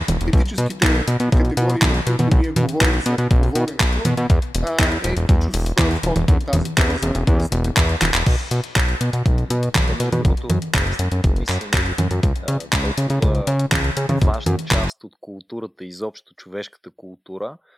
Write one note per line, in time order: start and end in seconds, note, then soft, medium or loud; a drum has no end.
0.08 0.18 E1 loud
0.08 closed hi-hat medium
0.08 high conga medium
0.21 0.30 E1 loud
0.21 closed hi-hat soft
0.33 0.42 B1 loud
0.33 kick loud
0.33 closed hi-hat soft
0.46 closed hi-hat soft
0.58 0.67 B2 loud
0.58 closed hi-hat medium
0.70 closed hi-hat medium
0.83 1.01 B1 medium
0.83 kick loud
0.83 clap loud
0.83 closed hi-hat medium
0.95 closed hi-hat soft
1.08 1.17 B2 medium
1.08 closed hi-hat medium
1.20 1.29 B2 medium
1.20 closed hi-hat soft
1.32 1.51 B1 medium
1.32 kick loud
1.32 closed hi-hat medium
1.45 closed hi-hat soft
1.57 1.76 B2 loud
1.57 closed hi-hat medium
1.70 closed hi-hat soft
1.82 2.01 B1 medium
1.82 kick loud
1.82 clap loud
1.82 closed hi-hat medium
1.82 high conga medium
1.94 closed hi-hat soft
2.07 2.16 B2 medium
2.07 closed hi-hat medium
2.19 2.28 B2 loud
2.19 closed hi-hat medium
2.19 high conga medium
2.31 2.41 B1 loud
2.31 kick loud
2.31 closed hi-hat medium
2.44 closed hi-hat soft
2.56 2.66 B2 loud
2.56 closed hi-hat medium
2.56 high conga medium
2.69 closed hi-hat medium
2.81 3.00 B1 medium
2.81 kick loud
2.81 clap loud
2.81 closed hi-hat soft
2.94 closed hi-hat soft
3.06 3.15 B2 medium
3.06 closed hi-hat medium
3.18 3.28 B2 medium
3.18 closed hi-hat medium
3.31 3.49 B1 loud
3.31 kick loud
3.31 closed hi-hat medium
3.43 closed hi-hat soft
3.55 3.65 B2 medium
3.55 closed hi-hat medium
3.68 closed hi-hat medium
3.80 3.99 B1 medium
3.80 kick loud
3.80 clap loud
3.80 closed hi-hat soft
3.93 closed hi-hat soft
4.05 4.14 B2 loud
4.05 closed hi-hat medium
4.05 high conga medium
4.17 4.27 B2 loud
4.17 closed hi-hat medium
4.30 4.39 E2 loud
4.30 kick loud
4.30 closed hi-hat medium
4.42 closed hi-hat soft
4.55 4.64 E1 loud
4.55 closed hi-hat medium
4.67 closed hi-hat medium
4.79 4.98 E2 medium
4.79 kick medium
4.79 clap loud
4.79 closed hi-hat soft
4.92 closed hi-hat soft
5.04 5.13 E1 medium
5.04 closed hi-hat medium
5.17 5.26 E1 medium
5.17 closed hi-hat medium
5.29 5.48 E2 medium
5.29 kick loud
5.29 closed hi-hat medium
5.41 closed hi-hat soft
5.54 5.72 E1 loud
5.54 closed hi-hat medium
5.66 closed hi-hat medium
5.79 5.97 E2 loud
5.79 kick loud
5.79 clap loud
5.79 closed hi-hat medium
5.79 high conga medium
5.91 closed hi-hat soft
6.03 6.13 E1 medium
6.03 closed hi-hat medium
6.16 6.25 E1 loud
6.16 closed hi-hat medium
6.16 high conga medium
6.28 6.37 E2 loud
6.28 kick loud
6.28 closed hi-hat medium
6.41 closed hi-hat soft
6.53 6.62 E1 loud
6.53 closed hi-hat medium
6.53 high conga medium
6.65 closed hi-hat medium
6.78 6.96 E2 medium
6.78 kick loud
6.78 clap loud
6.78 closed hi-hat medium
6.90 closed hi-hat soft
7.02 7.12 E1 loud
7.02 closed hi-hat medium
7.15 7.24 E1 medium
7.15 closed hi-hat medium
7.27 7.46 E2 loud
7.27 kick loud
7.27 closed hi-hat medium
7.40 closed hi-hat soft
7.52 7.71 E1 loud
7.52 closed hi-hat medium
7.64 closed hi-hat medium
7.77 7.96 E2 medium
7.77 kick loud
7.77 clap loud
7.77 closed hi-hat medium
7.89 closed hi-hat soft
8.02 8.11 E1 loud
8.02 clap medium
8.02 closed hi-hat medium
8.02 high conga medium
8.14 8.23 E1 loud
8.14 clap loud
8.14 closed hi-hat medium
8.26 8.36 B1 loud
8.26 kick loud
8.26 closed hi-hat medium
8.26 crash medium
8.39 closed hi-hat soft
8.51 8.61 B2 loud
8.51 closed hi-hat medium
8.64 closed hi-hat medium
8.76 8.95 B1 medium
8.76 kick loud
8.76 clap loud
8.76 closed hi-hat medium
8.88 closed hi-hat soft
9.01 9.10 B2 loud
9.01 closed hi-hat medium
9.13 9.23 B2 medium
9.13 closed hi-hat medium
9.26 9.44 B1 medium
9.26 kick loud
9.26 closed hi-hat medium
9.38 closed hi-hat soft
9.50 9.69 B2 loud
9.50 closed hi-hat medium
9.63 closed hi-hat soft
9.75 9.94 B1 medium
9.75 kick loud
9.75 clap loud
9.75 closed hi-hat medium
9.75 high conga medium
9.88 closed hi-hat soft
10.00 10.09 B2 medium
10.00 closed hi-hat medium
10.12 10.22 B2 loud
10.12 closed hi-hat medium
10.12 high conga medium
10.25 10.34 F#1 loud
10.25 kick loud
10.25 closed hi-hat medium
10.37 closed hi-hat soft
10.50 10.59 F#2 loud
10.50 closed hi-hat medium
10.50 high conga medium
10.62 closed hi-hat medium
10.74 10.93 F#1 medium
10.74 kick loud
10.74 clap loud
10.74 closed hi-hat medium
10.87 closed hi-hat soft
10.99 11.09 F#2 loud
10.99 closed hi-hat medium
11.12 11.21 F#2 medium
11.12 closed hi-hat medium
11.24 11.43 F#1 loud
11.24 kick loud
11.24 closed hi-hat medium
11.36 closed hi-hat soft
11.49 11.58 F#2 medium
11.49 clap medium
11.49 closed hi-hat medium
11.61 closed hi-hat medium
11.74 11.92 F#1 medium
11.74 kick loud
11.74 clap loud
11.74 closed hi-hat medium
11.86 closed hi-hat soft
11.98 12.08 F#2 loud
11.98 closed hi-hat medium
11.98 high conga medium
12.11 12.20 F#2 loud
12.11 closed hi-hat medium
12.23 12.33 C#2 loud
12.23 kick loud
12.23 closed hi-hat medium
12.36 closed hi-hat soft
12.48 12.57 C#3 loud
12.48 closed hi-hat medium
12.60 closed hi-hat medium
12.73 12.91 C#2 medium
12.73 kick loud
12.73 clap loud
12.73 closed hi-hat medium
12.85 closed hi-hat soft
12.98 13.07 C#3 medium
12.98 closed hi-hat medium
13.10 13.19 C#3 medium
13.10 closed hi-hat medium
13.22 13.41 C#2 medium
13.22 kick loud
13.22 closed hi-hat medium
13.35 closed hi-hat soft
13.47 13.66 C#3 loud
13.47 closed hi-hat medium
13.59 closed hi-hat medium
13.72 13.91 C#2 medium
13.72 kick loud
13.72 clap loud
13.72 closed hi-hat soft
13.72 high conga medium
13.84 closed hi-hat soft
13.97 14.06 C#3 medium
13.97 closed hi-hat medium
14.09 14.19 C#3 loud
14.09 closed hi-hat medium
14.09 high conga medium
14.21 14.31 F#1 loud
14.21 kick loud
14.21 closed hi-hat medium
14.34 closed hi-hat soft
14.46 14.56 F#2 loud
14.46 closed hi-hat medium
14.46 high conga medium
14.59 closed hi-hat soft
14.71 14.90 F#1 medium
14.71 kick loud
14.71 clap loud
14.71 closed hi-hat medium
14.84 closed hi-hat soft